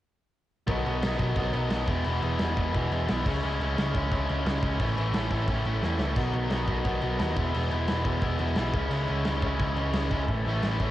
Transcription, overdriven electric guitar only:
0.67 B2 D#3 F#3 B3 D#4
0.85 B2 D#3 F#3 B3 D#4
1.01 B2 D#3 F#3 B3 D#4
1.18 B2 D#3 F#3 B3 D#4
1.36 B2 D#3 F#3 B3 D#4
1.53 B2 D#3 F#3 B3 D#4
1.69 B2 D#3 F#3 B3 D#4
1.87 E3 G#3 B3 E4
2.05 E3 G#3 B3 E4
2.21 E3 G#3 B3 E4
2.40 E3 G#3 B3 E4
2.56 E3 G#3 B3 E4
2.74 E3 G#3 B3 E4
2.90 E3 G#3 B3 E4
3.08 E3 G#3 B3 E4
3.25 C#3 G#3 C#4 E4
3.42 C#3 G#3 C#4 E4
3.60 C#3 G#3 C#4 E4
3.78 C#3 G#3 C#4 E4
3.95 C#3 G#3 C#4 E4
4.11 C#3 G#3 C#4 E4
4.28 C#3 G#3 C#4 E4
4.46 C#3 G#3 C#4 E4
4.62 C#3 G#3 C#4 E4
4.80 A2 E3 A3 C#4 E4
4.96 A2 E3 A3 C#4 E4
5.14 A2 E3 A3 C#4 E4
5.32 A2 E3 A3 C#4 E4
5.49 A2 E3 A3 C#4 E4
5.66 A2 E3 A3 C#4 E4
5.82 A2 E3 A3 C#4 E4
5.99 A2 E3 A3 C#4 E4
6.15 B2 D#3 F#3 B3 D#4
6.33 B2 D#3 F#3 B3 D#4
6.51 B2 D#3 F#3 B3 D#4
6.68 B2 D#3 F#3 B3 D#4
6.84 B2 D#3 F#3 B3 D#4
7.01 B2 D#3 F#3 B3 D#4
7.18 B2 D#3 F#3 B3 D#4
7.36 E3 G#3 B3 E4
7.54 E3 G#3 B3 E4
7.71 E3 G#3 B3 E4
7.89 E3 G#3 B3 E4
8.05 E3 G#3 B3 E4
8.22 E3 G#3 B3 E4
8.38 E3 G#3 B3 E4
8.57 E3 G#3 B3 E4
8.74 C#3 G#3 C#4 E4
8.91 C#3 G#3 C#4 E4
9.09 C#3 G#3 C#4 E4
9.26 C#3 G#3 C#4 E4
9.42 C#3 G#3 C#4 E4
9.59 C#3 G#3 C#4 E4
9.77 C#3 G#3 C#4 E4
9.93 C#3 G#3 C#4 E4
10.11 C#3 G#3 C#4 E4
10.28 A2 E3 A3 C#4 E4
10.45 A2 E3 A3 C#4 E4
10.62 A2 E3 A3 C#4 E4
10.80 A2 E3 A3 C#4 E4

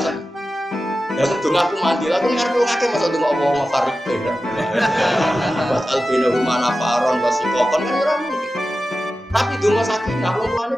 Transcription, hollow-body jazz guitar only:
Already playing: G3 B3 E4 G4
0.71 G3 B3 D4 E4
1.09 G3 B3 D4 E4
1.83 G3 B3 C4 E4
2.21 G3 B3 C4 E4
2.94 E3 A3 C#4 E4
3.31 E3 A3 C#4 E4
4.06 F#3 A3 D4 E4
4.44 F#3 A3 D4 E4
5.19 F#3 A3 B3 D#4
5.56 F#3 A3 B3 D#4
6.31 E3 G#3 B3 E4
6.68 E3 G#3 B3 E4
7.43 G3 A3 C#4 E4
7.78 G3 A3 C#4 E4
8.55 F#3 A3 D4 F#4
8.91 F#3 A3 D4 F#4
9.68 G3 B3 D4 E4
10.06 G3 B3 D4 E4

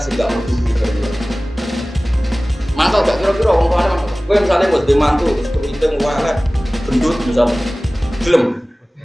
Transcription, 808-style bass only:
Already playing: G#1
0.48 A#1
1.03 G#1
1.49 C2
1.96 A#1
2.50 G#1
3.43 A#1
3.97 G#1
4.43 C2
4.89 F1
5.45 D#1
6.37 F1
6.92 D#1
7.38 G1
7.84 F1

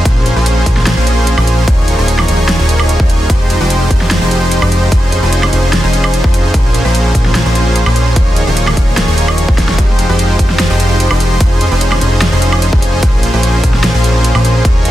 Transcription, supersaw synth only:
0.06 F3 A#3 C#4 G#4 C5
0.36 F3 A#3 C#4 G#4 C5
0.66 F3 A#3 C#4 G#4 C5
0.97 F3 A#3 C#4 G#4 C5
1.38 F3 A#3 C#4 G#4 C5
1.68 F3 A#3 D#4 G#4 C#5
1.99 F3 A#3 D#4 G#4 C#5
2.28 F3 A#3 D#4 G#4 C#5
2.59 F3 A#3 D#4 G#4 C#5
3.00 F3 A#3 D#4 G#4 C#5
3.30 F3 G#3 D#4 G4 C5
3.61 F3 G#3 D#4 G4 C5
3.91 F3 G#3 D#4 G4 C5
4.21 F3 G#3 D#4 G4 C5
4.62 F3 G#3 D#4 G4 C5
4.92 F3 C#4 D#4 G#4 C5
5.23 F3 C#4 D#4 G#4 C5
5.53 F3 C#4 D#4 G#4 C5
5.84 F3 C#4 D#4 G#4 C5
6.24 F3 C#4 D#4 G#4 C5
6.54 F3 A#3 C#4 G#4 C5
6.85 F3 A#3 C#4 G#4 C5
7.15 F3 A#3 C#4 G#4 C5
7.46 F3 A#3 C#4 G#4 C5
7.86 F3 A#3 C#4 G#4 C5
8.16 F3 A#3 D#4 G#4 C#5
8.47 F3 A#3 D#4 G#4 C#5
8.77 F3 A#3 D#4 G#4 C#5
9.08 F3 A#3 D#4 G#4 C#5
9.49 F3 A#3 D#4 G#4 C#5
9.78 F3 G#3 D#4 G4 C5
10.09 F3 G#3 D#4 G4 C5
10.39 F3 G#3 D#4 G4 C5
10.70 F3 G#3 D#4 G4 C5
11.11 F3 G#3 D#4 G4 C5
11.41 F3 C#4 D#4 G#4 C5
11.71 F3 C#4 D#4 G#4 C5
12.01 F3 C#4 D#4 G#4 C5
12.32 F3 C#4 D#4 G#4 C5
12.73 F3 C#4 D#4 G#4 C5
13.03 F3 A#3 C#4 G#4 C5
13.34 F3 A#3 C#4 G#4 C5
13.64 F3 A#3 C#4 G#4 C5
13.95 F3 A#3 C#4 G#4 C5
14.35 F3 A#3 C#4 G#4 C5
14.65 F3 A#3 D#4 G#4 C#5

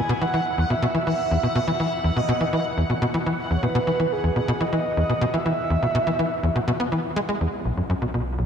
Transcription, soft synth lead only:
Already playing: G#5
0.21 F#5
0.70 E5
1.68 E5
2.16 D#5
3.56 C#5
3.63 B4
4.12 G#4
4.61 D#5
5.34 E5

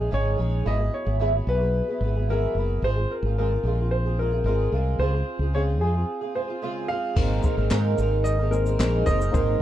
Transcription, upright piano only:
Already playing: G#4
0.14 C#5
0.67 D#5
0.94 C#5
1.49 B4
2.30 A#4
2.84 C5
3.11 A#4
3.38 A#4
3.91 C5
4.19 A#4
4.46 A#4
4.99 C5
5.55 C#5
5.81 G#4
6.35 C5
6.88 F5
8.24 D#5
8.51 A#4
9.06 D#5

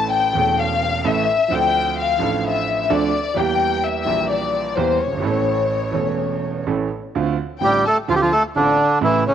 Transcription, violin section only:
0.14 G5
0.59 F5
1.08 E5
1.54 G5
1.99 F5
2.48 E5
2.93 D5
3.38 G5
3.86 E5
4.30 D5
4.76 C5
5.00 C#5
7.62 G5
7.86 A5
8.09 F5
8.15 G5
8.21 F5
8.32 A5
8.57 D5
9.04 E5
9.27 C#5

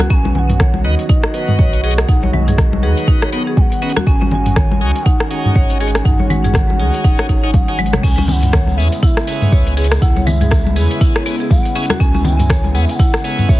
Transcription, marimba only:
0.00 F#4
0.10 C#4
0.25 C#4
0.60 C#5
1.09 D#4
1.59 C#5
1.84 G#4
2.09 D#4
2.23 C#5
2.33 G#3
2.48 G#4
2.83 G#4
3.08 D#4
3.22 C#5
3.33 B3
3.47 G#4
3.82 C#4
3.97 F#4
4.07 C#4
4.21 C#4
4.56 C#5
5.06 D#4
5.56 C#5
5.81 G#4
6.05 D#4
6.20 C#5
6.30 G#3
6.44 G#4
6.80 G#4
7.04 D#4
7.19 C#5
7.29 D#4
7.44 D#4
7.79 G#3
7.93 C#5
8.03 C#4
8.18 C#4
8.53 C#5
9.03 E4
9.53 C#5
9.77 G#4
10.02 E4
10.16 C#5
10.27 G#3
10.41 G#4
10.76 G#4
11.01 E4
11.16 C#5
11.26 B3
11.40 G#4
11.76 C#4
11.90 F#4
12.00 C#4
12.15 C#4
12.50 C#5
13.00 E4
13.49 C#5

